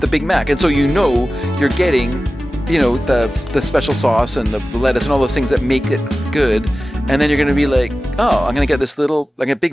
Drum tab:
CC |----------------|----------------|x---------------|----------------|
HH |x-xxx-oxx-xxx-ox|x-xxx-oxx-xxx-ox|x-xxx-oxx-xxx-ox|x-xxx-oxx-xxx-ox|
CP |----x-------x---|----x-------x---|----x-------x---|----x-------x---|
SD |----o-------o---|----o-----o-o---|----o-------o---|----o-------o---|
T2 |-----o----------|-----o----------|-----o----------|-----o----------|
BD |o-------o-------|o-------o-o---o-|o-------o-------|o-------o-----o-|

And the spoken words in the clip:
the Big Mac, and so you know you're getting, you know, the the special sauce and the, the lettuce and all those things that make it good, and then you're gonna be like, oh, I'm gonna get this little like a Big